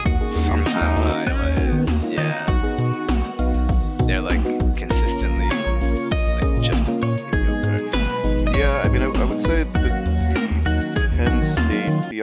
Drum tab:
HH |x-xxx-xxx-xxx-xx|x-xxx-xxx-xxx-xx|x-xxx-oxx-xxx-ox|x-xxx-oxx-xxx-ox|
SD |----o-------o---|----o-------o---|----o-------o---|----o-------o---|
BD |o-------o-o-----|o-------o-o---o-|o-------o-o-----|o-------o-o---o-|

HH |x-xxx-oxx-xxx-ox|
SD |----o-------o---|
BD |o-------o-o-----|